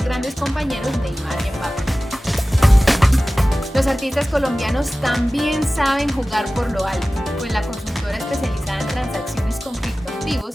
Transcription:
0.00 grand piano E3 D4 G4 B4 E5, kick, closed hi-hat, tambourine, shaker
0.13 closed hi-hat, shaker
0.23 open hi-hat, tambourine
0.37 analog synth bass E2, closed hi-hat, tambourine, shaker
0.47 kick, clap, closed hi-hat, shaker
0.60 cross-stick, closed hi-hat, high conga, shaker
0.70 grand piano D3 D4 F4 C5 F5, open hi-hat, tambourine
0.83 analog synth bass D2, closed hi-hat, tambourine, shaker
0.93 grand piano D3 D4 F4 C5 D5, kick, closed hi-hat, tambourine, shaker
1.07 closed hi-hat, shaker
1.17 analog synth bass D2, open hi-hat, tambourine
1.30 grand piano D3 D4 F4 C5 E5, closed hi-hat, tambourine, shaker
1.40 kick, clap, closed hi-hat, shaker
1.54 analog synth bass A1, grand piano D3 D4 F4 C5 G5, closed hi-hat, shaker
1.64 grand piano D4 F4 C5 D5, open hi-hat, tambourine
1.77 analog synth bass A1, closed hi-hat, tambourine, shaker
1.87 analog synth bass A1, grand piano A2 C4 G4 A4 E5, kick, closed hi-hat, shaker
2.01 closed hi-hat, shaker
2.10 open hi-hat, tambourine
2.24 analog synth bass A1, closed hi-hat, tambourine, shaker
2.34 kick, clap, closed hi-hat, shaker
2.48 cross-stick, closed hi-hat, high conga, shaker
2.57 grand piano G3 C4 G4 A4 G5, open hi-hat, tambourine
2.71 analog synth bass G1, closed hi-hat, tambourine, shaker
2.81 grand piano G3 C4 G4 A4 E5, kick, closed hi-hat, tambourine, shaker
2.95 closed hi-hat, high conga, shaker
3.04 open hi-hat, tambourine
3.18 analog synth bass D2, grand piano G3 C4 G4 A4 F5, kick, closed hi-hat, tambourine, shaker
3.28 kick, clap, closed hi-hat, shaker
3.40 grand piano C4 G4 A4 A5, closed hi-hat, high conga, shaker
3.51 analog synth bass E2, grand piano E3 D4 G4 B4 D5, open hi-hat, tambourine
3.65 closed hi-hat, tambourine, shaker
3.75 grand piano E3 D4 G4 B4 E5, kick, closed hi-hat, shaker
3.88 closed hi-hat, shaker
3.98 open hi-hat, tambourine
4.12 analog synth bass E2, closed hi-hat, tambourine, shaker
4.22 kick, clap, closed hi-hat, shaker
4.35 cross-stick, closed hi-hat, high conga, shaker
4.45 grand piano D3 D4 F4 C5 F5, open hi-hat, tambourine
4.58 analog synth bass D2, closed hi-hat, tambourine, shaker
4.68 grand piano D3 D4 F4 C5 D5, kick, closed hi-hat, tambourine, shaker
4.82 closed hi-hat, shaker
4.92 analog synth bass D2, open hi-hat, tambourine
5.05 grand piano D3 D4 F4 C5 E5, closed hi-hat, tambourine, shaker
5.15 kick, clap, closed hi-hat, shaker
5.29 analog synth bass A1, closed hi-hat, shaker
5.39 grand piano D4 F4 C5 D5, open hi-hat, tambourine
5.52 analog synth bass A1, closed hi-hat, tambourine, shaker
5.62 analog synth bass A1, grand piano A2 C4 G4 A4 E5, kick, closed hi-hat, tambourine, shaker
5.76 closed hi-hat, shaker
5.86 open hi-hat, tambourine
5.99 analog synth bass A1, closed hi-hat, tambourine, shaker
6.09 kick, clap, closed hi-hat, shaker
6.23 cross-stick, closed hi-hat, high conga, shaker
6.32 grand piano G3 C4 G4 A4 G5, open hi-hat, tambourine
6.46 analog synth bass G1, closed hi-hat, tambourine, shaker
6.56 grand piano G3 C4 G4 A4 E5, kick, closed hi-hat, tambourine, shaker
6.69 closed hi-hat, high conga, shaker
6.79 open hi-hat, tambourine
6.93 analog synth bass D2, grand piano G3 C4 G4 A4 F5, kick, closed hi-hat, tambourine, shaker
7.03 kick, clap, closed hi-hat, tambourine, shaker
7.16 grand piano C4 G4 A4 A5, closed hi-hat, high conga, shaker
7.26 analog synth bass E2, grand piano E3 D4 G4 B4 D5, open hi-hat, tambourine
7.40 closed hi-hat, tambourine, shaker
7.50 grand piano E3 D4 G4 B4 E5, kick, closed hi-hat, shaker
7.63 closed hi-hat, shaker
7.73 open hi-hat, tambourine
7.86 analog synth bass E2, closed hi-hat, tambourine, shaker
7.97 kick, clap, closed hi-hat, tambourine, shaker
8.09 cross-stick, closed hi-hat, high conga, shaker
8.20 grand piano D3 D4 F4 C5 F5, open hi-hat, tambourine
8.33 analog synth bass D2, closed hi-hat, tambourine, shaker
8.43 grand piano D3 D4 F4 C5 D5, kick, closed hi-hat, tambourine, shaker
8.57 closed hi-hat, shaker
8.66 analog synth bass D2, open hi-hat, tambourine
8.80 grand piano D3 D4 F4 C5 E5, closed hi-hat, tambourine, shaker
8.90 kick, clap, closed hi-hat, shaker
9.04 analog synth bass A1, grand piano D3 D4 F4 C5 G5, closed hi-hat, shaker
9.14 grand piano D4 F4 C5 D5, open hi-hat, tambourine
9.27 analog synth bass A1, closed hi-hat, tambourine, shaker
9.37 analog synth bass A1, grand piano A2 C4 G4 A4 E5, kick, closed hi-hat, tambourine, shaker
9.51 closed hi-hat, shaker
9.61 open hi-hat, tambourine
9.74 analog synth bass A1, closed hi-hat, tambourine, shaker
9.84 kick, clap, closed hi-hat, shaker
9.97 cross-stick, closed hi-hat, high conga, shaker
10.07 grand piano G3 C4 G4 A4 G5, open hi-hat, tambourine
10.21 analog synth bass G1, closed hi-hat, tambourine, shaker
10.31 grand piano G3 C4 G4 A4 E5, kick, closed hi-hat, tambourine, shaker

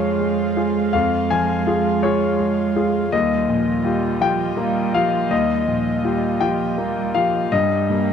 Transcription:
Already playing: grand piano F2 F3 F4 G#4 C5 C#5, cello G#3, string section G#3 F4 F5
0.20 grand piano G#3
0.57 grand piano F4 G#4
0.93 grand piano F2 F5
1.30 grand piano F3 G#5
1.67 grand piano F4 G#4
2.03 grand piano F4 G#4 C#5
2.39 grand piano G#3
2.76 grand piano F4 G#4
3.11 grand piano D#2 D#5, cello G3, string section G3 F4 D#5
3.48 grand piano A#2, cello F3
3.83 cello G3, grand piano F4 G4
4.20 cello F3, grand piano F4 G4 G5
4.56 cello G3, grand piano A#3
4.93 cello F3, grand piano F4 G4 F5
5.30 grand piano D#2 D#5, cello G3
5.66 grand piano A#2, cello F3
6.04 cello G3, grand piano F4 G4
6.41 cello F3, grand piano F4 G4 G5
6.78 cello G3, grand piano A#3
7.14 cello F3, grand piano F4 G4 F5
7.51 grand piano G2 D#5, cello G3, string section G3 C#4 G4
7.90 grand piano G3, cello A#3

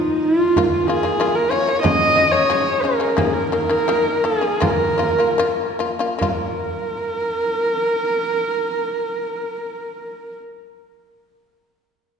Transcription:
Already playing: horsehead fiddle D#4
0.24 horsehead fiddle F4, frame drum
0.56 shamisen A#3 F4, frame drum
0.71 horsehead fiddle F4
0.87 shamisen A#3 F4, horsehead fiddle G#4, frame drum
1.03 shamisen A#3 F4
1.20 shamisen A#3 F4, frame drum
1.35 horsehead fiddle A#4
1.51 shamisen A#3 F4, horsehead fiddle C#5, frame drum
1.67 shamisen A#3 F4
1.83 shamisen C#3 G#3, horsehead fiddle D#5, frame drum
2.16 shamisen C#3 G#3, frame drum
2.32 shamisen C#3 G#3, horsehead fiddle C#5
2.50 shamisen C#3 G#3, frame drum
2.82 shamisen C#3 G#3, horsehead fiddle A#4, frame drum
3.00 shamisen C#3 G#3
3.16 shamisen D#3 A#3, horsehead fiddle G#4, frame drum
3.33 horsehead fiddle A#4
3.51 shamisen D#3 A#3, horsehead fiddle A#4, frame drum
3.69 shamisen D#3 A#3
3.88 shamisen D#3 A#3, frame drum
4.24 shamisen D#3 A#3, horsehead fiddle G#4, frame drum
4.41 shamisen D#3 A#3
4.60 shamisen A#3 F4, horsehead fiddle A#4, frame drum
4.98 shamisen A#3 F4, frame drum
5.18 shamisen A#3 F4
5.38 shamisen A#3 F4, frame drum
5.79 shamisen A#3 F4, frame drum
5.99 shamisen A#3 F4
6.19 shamisen A#3 F4, horsehead fiddle A#4, frame drum

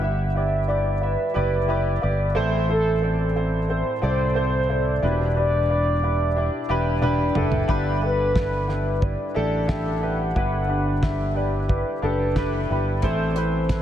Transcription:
Already playing: fingered electric bass G1, grand piano G2 D3 E4 G4 B4 D5 E5, soft synth lead F#5
0.02 grand piano E4 G4 B4 E5
0.35 grand piano E4 G4 B4 D5, soft synth lead E5
0.68 grand piano E4 G4 B4 D5, soft synth lead D5
1.01 grand piano E4 G4 B4 E5, soft synth lead B4
1.34 fingered electric bass F#1, grand piano E4 G4 B4 D5, soft synth lead B4
1.68 grand piano E4 G4 B4 D5
2.02 fingered electric bass G1, grand piano E4 G4 B4 D5
2.35 fingered electric bass A1, grand piano A2 E3 C4 E4 A4 C5
2.68 grand piano C4 E4 A4 C5, soft synth lead A4
3.02 grand piano C4 E4 A4 D5
3.35 grand piano C4 E4 A4 C5
3.69 grand piano C4 E4 A4 C5, soft synth lead C5
4.02 fingered electric bass C2, grand piano C4 E4 A4 D5
4.06 soft synth lead C5
4.35 grand piano C4 E4 A4 C5
4.69 grand piano C4 E4 A4 C5, soft synth lead D5
5.02 fingered electric bass E1, grand piano B2 D4 E4 G4 B4
5.36 grand piano D4 E4 G4 B4, soft synth lead D5
5.69 grand piano D4 E4 G4 B4
6.03 grand piano D4 E4 G4 B4
6.36 grand piano D4 E4 G4 D5
6.69 fingered electric bass E1, grand piano D4 E4 G4 B4
7.02 grand piano D4 E4 G4 B4, high tom
7.35 fingered electric bass F#1, grand piano D4 E4 G4 A4, mid tom
7.52 floor tom
7.68 fingered electric bass G1, grand piano G2 D3 D4 E4 G4 B4, kick
8.02 grand piano D4 E4 G4 A4, soft synth lead B4
8.34 grand piano D4 E4 G4 B4, kick, snare
8.68 grand piano D4 E4 G4 B4, snare
9.00 grand piano D4 E4 G4 B4, soft synth lead D5, kick
9.35 fingered electric bass A1, grand piano D4 E4 G4 A4, soft synth lead D5
9.67 grand piano D4 E4 G4 A4, soft synth lead E5, kick, snare
10.01 grand piano D4 E4 G4 B4, soft synth lead F#5
10.35 fingered electric bass G1, grand piano G2 D3 D4 E4 G4 B4, kick
10.68 grand piano D4 E4 G4 B4
11.02 grand piano D4 E4 G4 B4, soft synth lead E5, kick, snare
11.34 grand piano D4 E4 G4 B4, soft synth lead D5
11.68 grand piano D4 E4 G4 B4, soft synth lead B4, kick
12.02 fingered electric bass F#1, grand piano D4 E4 G4 A4, soft synth lead B4
12.36 grand piano D4 E4 G4 B4, kick, snare
12.70 fingered electric bass G1, grand piano D4 E4 G4 B4
13.02 fingered electric bass A1, grand piano A2 E3 C4 E4 A4 C5, kick, closed hi-hat
13.29 soft synth lead D5
13.36 grand piano C4 E4 A4 B4, soft synth lead C5, closed hi-hat
13.69 grand piano C4 E4 A4 B4, kick, snare, closed hi-hat

